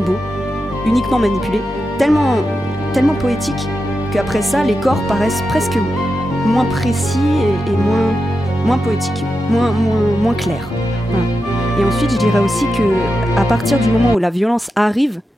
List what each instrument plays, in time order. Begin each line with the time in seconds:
Already playing: double bass section G1, felt piano G2 G4, cello section G2
0.00 viola section G3, violin section A#3 G4, felt piano A4, clarinet D5, flute D6
0.35 viola section A#3, violin section D4, felt piano G4
0.69 felt piano D3, viola section G3, violin section A#3 G4, clarinet C5, flute C6
1.06 viola section A#3, violin section D4, felt piano G4
1.40 viola section G3, violin section A#3 G4, clarinet A#4, felt piano A#4, flute A#5
1.74 viola section A#3, violin section D4, felt piano G4
2.08 double bass section G1, felt piano G2, cello section G2, viola section G3, violin section A#3 G4, clarinet A4, flute A5
2.42 viola section A#3, felt piano D4, violin section D4, clarinet G4
2.46 flute G5
2.78 viola section G3, violin section A#3 G4, felt piano D#4
3.14 viola section A#3, violin section D4, felt piano G4
3.49 felt piano D3, viola section G3, violin section A#3 G4
3.85 viola section A#3, violin section D4, felt piano G4
4.19 viola section G3, violin section A#3 G4, felt piano A4
4.54 viola section A#3, violin section D4, felt piano G4
4.89 double bass section F#1, felt piano F#2, cello section F#2, viola section F#3, violin section C#4 A#4, clarinet A#4, flute A#5
5.24 violin section A#3 F#4, viola section A#3, felt piano F#4
5.59 viola section F#3, violin section C#4 A#4, felt piano G#4
5.93 violin section A#3 F#4, viola section A#3, felt piano F#4, clarinet C5, flute C6
6.27 felt piano C#3, viola section F#3, violin section C#4 A#4, clarinet A#4, flute A#5
6.63 violin section A#3 F#4, viola section A#3, felt piano F#4
6.99 viola section F#3, violin section C#4 A#4, clarinet G#4, felt piano G#4, flute G#5
7.37 violin section A#3 F#4, viola section A#3, felt piano F#4
7.73 double bass section F#1, felt piano F#2, cello section F#2, viola section F#3, violin section C#4 A#4, clarinet G#4, flute G#5
8.09 violin section A#3 F#4, viola section A#3, felt piano A#3
8.46 viola section F#3, violin section C#4 A#4, clarinet F#4, felt piano C5, flute F#5
8.82 violin section A#3 F#4, viola section A#3, felt piano F#4
9.20 felt piano C#3, viola section F#3, violin section C#4 A#4
9.59 violin section A#3 F#4, viola section A#3, felt piano F#4
9.96 viola section F#3, violin section C#4 A#4, felt piano G#4
10.32 violin section A#3 F#4, viola section A#3, felt piano F#4
10.68 double bass section A#1, felt piano A#2, cello section A#2, viola section A#3, violin section C4 F4
11.07 viola section A#3, violin section C4 F4, felt piano F4
11.42 double bass section A#1, cello section A#2, viola section A#3, violin section C4 F4, felt piano G4, clarinet D5, flute D6
11.80 viola section A#3, violin section C4 F4, felt piano F4
12.16 double bass section A#1, cello section A#2, felt piano F3, viola section A#3, violin section C4 F4, clarinet C5, flute C6
12.52 viola section A#3, violin section C4 F4, felt piano F4
12.89 double bass section A#1, cello section A#2, viola section A#3, violin section C4 F4, felt piano G4, clarinet A#4, flute A#5
13.25 viola section A#3, violin section C4 F4, felt piano F4
13.61 double bass section A#1, felt piano A#2, cello section A#2, viola section A#3, violin section C4 F4
13.98 viola section A#3, felt piano C4, violin section C4 F4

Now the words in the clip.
beau, uniquement manipulé, tellement, tellement poétique, qu'après ça, les corps paraissent presque moins précis et, et moins, moins poétiques, moins, moins, moins clairs. Et ensuite, je dirais aussi que à partir du moment où la violence arrive,